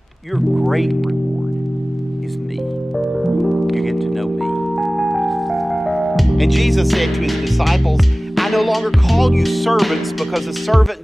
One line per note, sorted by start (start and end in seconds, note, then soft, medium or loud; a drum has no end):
0.33 2.86 C3 medium
0.33 2.88 F3 medium
0.40 2.89 A#3 medium
0.40 2.91 D#4 medium
0.47 2.57 G4 medium
2.58 2.92 C5 medium
2.94 3.13 A#4 medium
2.94 3.14 D5 medium
3.14 3.43 G4 soft
3.14 3.49 A#4 medium
3.24 6.12 F3 medium
3.28 6.14 A#3 medium
3.33 6.17 D#4 medium
3.37 3.41 F4 medium
3.44 6.22 G4 medium
4.41 4.73 A#5 medium
4.78 4.96 G#5 medium
4.98 5.11 G#5 medium
5.14 5.46 G5 medium
5.50 5.68 F5 medium
5.70 5.83 F5 medium
5.86 6.18 D#5 medium
6.15 9.02 F3 medium
6.15 kick loud
6.15 closed hi-hat medium
6.20 7.45 C2 loud
6.20 9.05 A#3 medium
6.25 9.07 D#4 medium
6.29 9.09 G4 medium
6.56 closed hi-hat medium
6.90 snare loud
6.90 closed hi-hat medium
7.28 snare soft
7.28 closed hi-hat medium
7.47 7.63 A#1 medium
7.47 closed hi-hat soft
7.65 7.96 C2 medium
7.65 closed hi-hat medium
8.00 kick medium
8.00 closed hi-hat medium
8.37 snare loud
8.37 closed hi-hat medium
8.74 closed hi-hat medium
8.94 kick medium
9.04 10.86 F3 medium
9.09 9.41 F1 loud
9.09 10.86 A#3 medium
9.09 closed hi-hat medium
9.13 10.86 D#4 medium
9.18 10.86 G4 medium
9.45 closed hi-hat medium
9.79 snare loud
9.79 closed hi-hat medium
10.18 closed hi-hat medium
10.36 closed hi-hat soft
10.56 closed hi-hat medium
10.74 kick medium